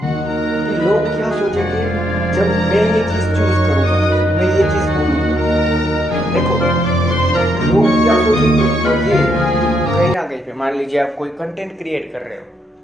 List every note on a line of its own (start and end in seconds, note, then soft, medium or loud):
0.02 1.52 D#2 soft
0.02 1.53 D#2 soft
0.02 0.75 D#3 medium
0.02 1.52 D#3 soft
0.02 1.58 D#3 soft
0.02 1.52 F#3 soft
0.02 1.52 D#4 soft
0.02 0.14 F#4 soft
0.02 0.27 F#4 soft
0.02 1.53 D#5 soft
0.02 0.26 F#5 medium
0.02 1.52 F#6 soft
0.27 1.58 D#4 soft
0.27 0.79 A#4 soft
0.27 0.79 A#4 medium
0.27 0.78 A#5 soft
0.54 1.58 F#4 soft
0.79 1.05 B4 soft
0.79 0.91 B4 soft
0.79 1.29 D#5 soft
0.79 0.87 B5 medium
1.05 1.13 A#4 soft
1.05 1.30 A#4 soft
1.05 4.95 A#5 soft
1.05 1.13 A#5 medium
1.30 1.42 G#4 soft
1.30 1.39 G#4 soft
1.30 1.58 D#5 soft
1.30 1.55 G#5 medium
1.56 3.08 F1 soft
1.56 3.12 F2 soft
1.56 3.07 F2 soft
1.56 3.07 F3 soft
1.56 2.33 G#3 soft
1.56 3.06 G#3 soft
1.56 2.33 D4 soft
1.56 3.06 D4 soft
1.56 1.81 F#4 soft
1.56 1.68 F#4 soft
1.56 3.13 D5 medium
1.56 1.81 F#5 medium
1.56 3.12 G#6 soft
1.81 3.12 G#3 soft
1.81 2.33 F4 soft
1.81 2.34 F4 medium
1.81 2.35 F5 soft
2.08 3.59 A#4 soft
2.34 3.08 G#3 soft
2.34 3.08 D4 soft
2.34 2.84 G#4 soft
2.34 3.09 A#4 medium
2.34 3.09 A#5 medium
2.60 3.12 D5 soft
2.85 3.12 G#4 soft
3.10 4.58 F#1 soft
3.10 4.63 F#2 soft
3.10 4.58 F#2 medium
3.10 6.08 D#3 soft
3.10 3.84 F#3 soft
3.10 6.07 F#3 medium
3.10 6.07 D#4 medium
3.10 3.85 D#4 soft
3.10 3.35 A#4 medium
3.10 6.12 D#5 medium
3.10 3.19 A#5 medium
3.10 6.11 F#6 medium
3.35 6.13 F#3 soft
3.35 3.86 C#5 medium
3.35 3.88 C#5 medium
3.35 3.85 C#6 medium
3.60 6.13 A#4 soft
3.86 4.60 F#3 medium
3.86 4.60 D#4 medium
3.86 4.35 F#4 soft
3.86 4.11 D#5 medium
3.86 4.11 D#6 medium
4.11 4.20 B4 medium
4.11 4.23 B4 medium
4.11 5.36 D#5 soft
4.11 4.19 B5 medium
4.36 5.10 F#4 soft
4.36 4.61 A#4 medium
4.36 4.64 A#4 medium
4.36 4.61 A#5 medium
4.61 6.11 D#2 medium
4.61 6.13 D#3 medium
4.61 5.35 F#3 medium
4.61 5.35 D#4 medium
4.61 4.86 G#4 medium
4.61 4.87 G#5 medium
4.86 6.13 D#4 soft
4.86 5.35 F#4 medium
4.86 5.36 F#4 medium
4.86 5.36 F#5 medium
5.12 6.13 F#4 soft
5.36 6.10 F#3 medium
5.36 6.10 D#4 medium
5.36 6.13 A#4 medium
5.36 6.10 A#4 medium
5.36 5.85 D#5 soft
5.36 6.10 A#5 medium
5.86 6.13 D#5 soft
6.11 6.76 F1 medium
6.11 6.76 F2 medium
6.11 6.19 F3 medium
6.11 7.61 F3 medium
6.11 7.56 F3 medium
6.11 6.19 D4 medium
6.11 7.56 D4 medium
6.11 6.19 G#4 medium
6.11 6.38 G#4 medium
6.11 6.36 G#5 medium
6.35 6.44 F3 medium
6.35 6.43 D4 soft
6.35 7.61 D4 medium
6.35 6.84 C5 medium
6.35 6.87 C5 medium
6.35 6.85 C6 medium
6.60 6.68 F3 soft
6.60 6.69 F3 medium
6.60 6.68 D4 soft
6.60 7.62 G#4 soft
6.60 6.70 D5 medium
6.60 6.72 F6 medium
6.85 7.51 F1 medium
6.85 7.51 F2 medium
6.85 6.93 F3 medium
6.85 6.93 D4 medium
6.85 7.10 D5 medium
6.85 7.33 D5 soft
6.85 7.13 D5 medium
6.85 7.10 D6 medium
7.09 7.18 F3 medium
7.09 7.18 D4 medium
7.09 7.34 C5 medium
7.09 7.38 C5 medium
7.09 7.35 C6 medium
7.09 7.62 D6 soft
7.34 7.43 F3 medium
7.34 7.44 F3 medium
7.34 7.42 D4 soft
7.34 7.58 A#4 medium
7.34 7.60 A#4 medium
7.34 7.61 D5 medium
7.34 7.44 D5 medium
7.34 7.59 A#5 medium
7.34 7.46 F6 medium
7.59 8.26 D#2 medium
7.59 8.30 D#3 medium
7.59 8.34 D#3 medium
7.59 7.68 F#3 medium
7.59 8.35 F#3 medium
7.59 7.67 D#4 medium
7.59 8.34 D#4 medium
7.59 7.67 A#4 medium
7.59 7.72 A#4 medium
7.59 7.68 A#5 medium
7.83 7.92 F#3 medium
7.83 7.92 D#4 medium
7.83 8.09 D#4 medium
7.83 8.33 C#5 medium
7.83 8.37 C#5 medium
7.83 8.33 C#6 medium
8.09 8.17 F#3 medium
8.09 8.18 F#3 medium
8.09 8.17 D#4 medium
8.09 9.12 D#4 soft
8.09 8.18 A#4 medium
8.09 8.37 A#4 soft
8.09 8.21 D#6 medium
8.33 9.01 D#2 medium
8.33 9.12 D#3 medium
8.33 8.41 B3 medium
8.33 8.93 B3 medium
8.33 8.42 F4 soft
8.33 9.87 F4 medium
8.33 8.42 D#5 medium
8.33 8.60 D#5 medium
8.33 8.59 D#6 medium
8.58 9.12 G#3 soft
8.58 8.67 B3 medium
8.58 8.66 F4 soft
8.58 8.84 C#5 medium
8.58 8.87 C#5 medium
8.58 8.84 C#6 medium
8.84 8.94 G#3 medium
8.84 8.92 B3 soft
8.84 8.92 F4 soft
8.84 9.60 F4 soft
8.84 8.93 B4 medium
8.84 8.94 B4 medium
8.84 9.10 B4 medium
8.84 9.10 B5 medium
8.84 8.96 F6 medium
9.09 9.77 D2 medium
9.09 9.89 D3 medium
9.09 9.83 F3 medium
9.09 9.17 A#3 medium
9.09 10.14 A#3 medium
9.09 9.17 F4 medium
9.09 9.18 F4 medium
9.09 9.22 F4 medium
9.09 9.83 A#4 medium
9.09 9.35 F5 medium
9.09 9.45 F6 medium
9.34 10.14 F3 soft
9.34 9.42 A#3 medium
9.34 9.43 F4 soft
9.34 9.85 G#4 medium
9.34 9.86 G#4 medium
9.34 9.85 G#5 medium
9.48 9.87 D#6 medium
9.60 9.68 A#3 soft
9.60 9.68 F4 medium
9.60 10.14 F4 soft
9.60 10.14 A#4 soft
9.85 10.14 G#1 medium
9.85 10.14 G#2 medium
9.85 10.14 F3 medium
9.85 9.93 A#3 soft
9.85 9.93 D4 soft
9.85 10.14 D4 medium
9.85 10.14 A#4 medium
9.85 10.12 A#4 medium
9.85 9.99 A#4 medium
9.85 10.12 A#5 medium
9.85 10.14 D6 medium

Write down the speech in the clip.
कि लोग क्या सोचेंगे जब मैं ये चीज़ चूज़ करूँगा, मैं ये चीज़ बोलूँगा। देखो, लोग क्या सोचेंगे? ये कहीं ना कहीं पे, मान लीजिए आप कोई कंटेंट क्रिएट कर रहे हो,